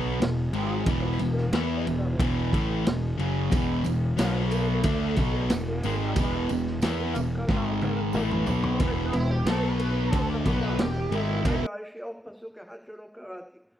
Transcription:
0.00 0.18 B1 medium
0.00 0.19 B2 medium
0.00 0.19 F#3 loud
0.00 0.19 B3 loud
0.20 0.51 E1 medium
0.20 0.47 E2 medium
0.20 0.47 B2 medium
0.20 snare loud
0.20 ride medium
0.53 0.84 G#1 medium
0.53 0.86 G#2 medium
0.53 0.86 D#3 medium
0.53 0.86 G#3 medium
0.53 ride medium
0.86 1.17 E1 medium
0.86 1.19 E2 medium
0.86 1.19 B2 medium
0.86 1.19 E3 loud
0.86 kick loud
0.86 ride medium
1.19 1.51 E1 medium
1.19 1.46 E2 medium
1.19 1.46 B2 medium
1.19 ride medium
1.37 snare soft
1.53 1.84 E2 medium
1.53 1.85 E3 medium
1.53 1.85 B3 medium
1.53 1.85 E4 loud
1.53 snare loud
1.53 ride medium
1.87 2.17 E1 medium
1.87 2.13 E2 medium
1.87 2.13 B2 medium
1.87 ride medium
2.19 2.50 E1 medium
2.19 2.52 E2 medium
2.19 2.52 B2 medium
2.19 2.52 E3 medium
2.19 kick loud
2.19 ride medium
2.52 2.83 A1 medium
2.52 2.85 A2 medium
2.52 2.85 E3 loud
2.52 2.85 A3 loud
2.52 kick medium
2.52 ride medium
2.85 3.17 E1 medium
2.85 3.12 E2 medium
2.85 3.12 B2 medium
2.85 snare loud
2.85 ride medium
3.17 3.50 F#1 medium
3.17 3.50 F#2 medium
3.17 3.51 C#3 loud
3.17 3.51 F#3 loud
3.17 ride medium
3.51 3.83 E1 medium
3.51 3.82 E2 medium
3.51 3.83 B2 loud
3.51 3.84 E3 loud
3.51 kick loud
3.51 ride medium
3.51 tambourine medium
3.84 4.16 E1 medium
3.84 4.11 E2 medium
3.84 4.11 B2 medium
3.84 ride medium
3.84 tambourine medium
4.17 4.81 B1 medium
4.17 4.83 B2 medium
4.17 4.83 F#3 medium
4.17 4.83 B3 loud
4.17 snare loud
4.17 ride loud
4.17 tambourine medium
4.51 ride medium
4.51 tambourine medium
4.83 5.15 D2 medium
4.83 5.16 D3 medium
4.83 5.16 A3 loud
4.83 5.16 D4 loud
4.83 kick loud
4.83 ride loud
5.16 5.48 B1 medium
5.16 5.49 B2 medium
5.16 5.50 F#3 medium
5.16 5.50 B3 medium
5.16 kick medium
5.16 ride medium
5.50 5.82 E1 medium
5.50 5.77 E2 medium
5.50 5.78 B2 medium
5.50 snare loud
5.50 ride medium
5.50 tambourine loud
5.83 6.15 G#1 medium
5.83 6.16 G#2 medium
5.83 6.16 D#3 medium
5.83 6.16 G#3 medium
5.83 ride medium
5.83 tambourine medium
6.16 6.47 E1 medium
6.16 6.49 E2 medium
6.16 6.50 B2 medium
6.16 6.50 E3 loud
6.16 kick loud
6.16 ride medium
6.16 tambourine medium
6.49 6.81 E1 medium
6.49 6.77 E2 medium
6.49 6.77 B2 medium
6.49 ride medium
6.49 tambourine medium
6.66 snare soft
6.82 7.14 E2 medium
6.82 7.15 E3 medium
6.82 7.15 B3 medium
6.82 7.15 E4 loud
6.82 snare loud
6.82 ride medium
6.82 tambourine medium
7.15 7.47 E1 medium
7.15 7.43 E2 medium
7.15 7.43 B2 medium
7.15 ride medium
7.15 tambourine medium
7.48 8.11 G#1 medium
7.48 8.14 G#2 medium
7.48 8.14 D#3 medium
7.48 8.15 G#3 medium
7.48 kick loud
7.48 snare medium
7.48 tambourine soft
7.81 high tom medium
7.81 tambourine soft
8.13 8.46 A1 medium
8.13 8.46 A2 medium
8.13 8.47 E3 medium
8.13 8.48 A3 medium
8.13 mid tom medium
8.13 tambourine medium
8.31 mid tom medium
8.46 8.78 B1 medium
8.46 8.80 B2 medium
8.46 8.80 F#3 medium
8.46 8.80 B3 medium
8.46 floor tom medium
8.46 tambourine medium
8.63 floor tom medium
8.80 9.11 E1 medium
8.80 9.12 E2 medium
8.80 9.13 B2 medium
8.80 9.14 E3 medium
8.80 kick loud
8.80 ride medium
9.13 9.45 E1 medium
9.13 9.40 E2 medium
9.13 9.41 B2 medium
9.13 9.30 E4 medium
9.13 ride medium
9.31 9.47 G4 medium
9.46 10.09 B1 medium
9.46 10.12 B2 medium
9.46 10.12 F#3 medium
9.46 10.12 B3 medium
9.46 9.64 A4 medium
9.46 snare loud
9.46 ride medium
9.65 10.11 B4 medium
9.79 ride medium
10.11 10.44 D2 medium
10.11 10.45 D3 medium
10.11 10.45 A3 medium
10.11 10.45 D4 medium
10.11 10.29 A4 medium
10.11 kick loud
10.11 ride medium
10.31 10.47 D5 medium
10.45 10.77 B1 medium
10.45 10.78 B2 medium
10.45 10.78 F#3 medium
10.45 10.79 B3 medium
10.45 10.79 B4 medium
10.45 kick medium
10.45 ride medium
10.78 11.10 E1 medium
10.78 11.06 E2 medium
10.78 11.06 B2 medium
10.78 11.13 G4 medium
10.78 snare loud
10.78 ride medium
11.11 11.42 G#1 medium
11.11 11.44 G#2 medium
11.11 11.44 D#3 medium
11.11 11.44 G#3 medium
11.11 ride medium
11.15 11.46 E4 medium
11.44 11.67 E1 medium
11.44 11.67 E2 medium
11.44 11.67 B2 medium
11.44 11.67 E3 loud
11.44 11.67 E4 medium
11.44 kick loud
11.44 ride medium

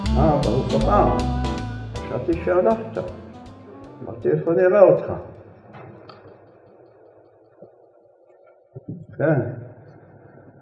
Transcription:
0.04 0.27 C2 medium
0.04 0.29 A3 medium
0.04 ride medium
0.29 0.47 F3 medium
0.29 muted upright bass stroke soft
0.41 0.79 B1 medium
0.41 hi-hat pedal soft
0.41 ride medium
0.46 0.68 G3 medium
0.68 0.86 A3 medium
0.68 snare soft
0.80 1.17 A1 medium
0.80 ride medium
0.84 1.96 B3 medium
1.06 1.18 E3 medium
1.06 1.18 A3 medium
1.06 1.18 D4 medium
1.06 1.18 G4 medium
1.06 1.18 B4 medium
1.18 1.55 C2 medium
1.18 hi-hat pedal soft
1.18 ride medium
1.43 1.55 E3 medium
1.43 1.55 A3 medium
1.43 1.55 D4 medium
1.43 1.55 G4 medium
1.43 1.56 B4 medium
1.43 snare soft
1.43 ride soft
1.56 1.93 A1 medium
1.56 ride medium
1.94 2.31 D2 medium
1.94 2.16 E3 medium
1.94 2.16 A3 medium
1.94 2.17 D4 medium
1.94 2.17 G4 medium
1.94 2.17 B4 medium
1.94 hi-hat pedal medium
1.94 ride medium
2.32 2.69 E2 medium
2.32 2.90 E3 medium
2.32 2.56 G3 medium
2.32 2.90 A3 medium
2.32 2.91 D4 medium
2.32 2.90 G4 soft
2.32 2.91 C5 medium
2.32 ride medium
2.58 2.74 C3 soft
2.70 3.07 A2 medium
2.70 2.95 E3 medium
2.70 hi-hat pedal soft
2.70 ride soft
2.95 3.12 G3 medium
2.95 snare soft
2.95 ride soft
3.07 3.44 F2 medium
3.07 3.30 F3 medium
3.07 3.32 A3 medium
3.07 3.30 B3 medium
3.07 3.30 E4 medium
3.07 3.31 A4 medium
3.07 3.31 C5 medium
3.07 ride medium
3.32 3.50 B3 medium
3.32 snare soft
3.45 3.82 G2 medium
3.45 3.72 C4 medium
3.45 hi-hat pedal medium
3.45 ride medium
3.73 3.89 C#4 loud
3.83 4.19 C3 medium
3.83 ride medium
3.87 4.08 D4 loud
4.09 4.26 C4 medium
4.20 4.57 A#2 medium
4.20 hi-hat pedal soft
4.20 ride medium
4.24 4.47 B3 medium
4.46 4.94 E3 medium
4.46 4.63 G#3 medium
4.46 4.95 A3 medium
4.46 4.95 D4 medium
4.46 4.94 G4 medium
4.46 4.95 B4 medium
4.46 ride soft
4.59 4.82 A2 medium
4.59 4.84 A3 medium
4.59 ride medium
4.83 4.92 E3 medium
4.83 muted upright bass stroke soft
4.96 5.33 G2 medium
4.96 5.19 E3 medium
4.96 5.19 A3 medium
4.96 5.19 D4 medium
4.96 5.19 G4 medium
4.96 5.20 B4 medium
4.96 hi-hat pedal medium
4.96 ride medium
5.21 ride soft
5.35 5.71 F2 medium
5.35 5.92 E3 medium
5.35 5.92 A3 soft
5.35 5.92 D4 soft
5.35 5.92 G4 soft
5.35 5.93 B4 medium
5.35 ride medium
5.72 6.09 E2 medium
5.72 hi-hat pedal soft
5.72 ride medium
5.98 ride soft

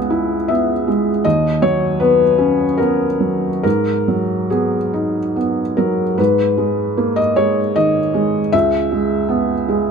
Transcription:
0.00 1.20 C#2 soft
0.00 0.88 G#3 soft
0.00 0.35 B3 soft
0.00 0.49 F#5 medium
0.10 0.71 E4 soft
0.48 1.09 B3 soft
0.48 0.86 E5 medium
0.88 1.25 G#3 soft
1.25 3.61 D#2 soft
1.25 1.62 D#5 medium
1.62 2.23 F#3 soft
1.62 2.00 C#5 medium
2.00 2.63 B3 soft
2.00 2.79 B4 medium
2.38 3.04 C#4 soft
2.78 3.47 B3 soft
2.78 3.62 A#4 medium
3.20 3.64 F#3 soft
3.63 6.14 G#2 soft
3.63 4.49 A#4 medium
4.08 4.75 F#3 soft
4.50 5.18 B3 soft
4.50 5.35 G#4 soft
4.94 5.61 D#4 soft
5.36 6.03 B3 soft
5.77 6.19 F#3 soft
5.77 6.18 A#4 medium
6.18 8.49 G#2 soft
6.18 7.16 B4 medium
6.58 7.20 G#3 soft
6.98 7.60 A#3 soft
7.16 7.36 D#5 medium
7.36 7.99 G#3 soft
7.36 7.75 C#5 medium
7.76 8.38 D#3 soft
7.76 8.53 D#5 medium
8.14 8.53 G#3 soft
8.52 9.90 C#2 soft
8.52 9.90 E5 medium
8.92 9.53 G#3 soft
9.29 9.90 B3 soft
9.69 9.90 G#3 soft

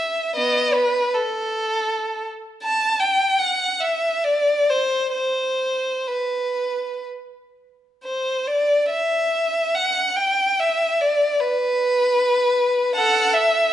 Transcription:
0.00 0.35 E5 soft
0.35 0.73 B3 soft
0.35 0.75 D#5 medium
0.74 1.15 B4 medium
1.14 2.28 A4 soft
2.64 2.97 A5 medium
3.00 3.39 G5 medium
3.39 3.81 F#5 medium
3.81 4.24 E5 soft
4.24 4.68 D5 medium
4.70 5.13 C5 soft
5.14 6.07 C5 soft
6.08 7.05 B4 soft
8.04 8.45 C5 soft
8.48 8.91 D5 medium
8.90 9.73 E5 medium
9.75 10.17 F#5 medium
10.17 10.60 G5 medium
10.60 11.01 E5 medium
11.01 11.41 D5 medium
11.40 12.97 B4 medium
12.95 13.31 A4 medium
12.95 13.33 F#5 medium
13.33 13.72 E5 medium

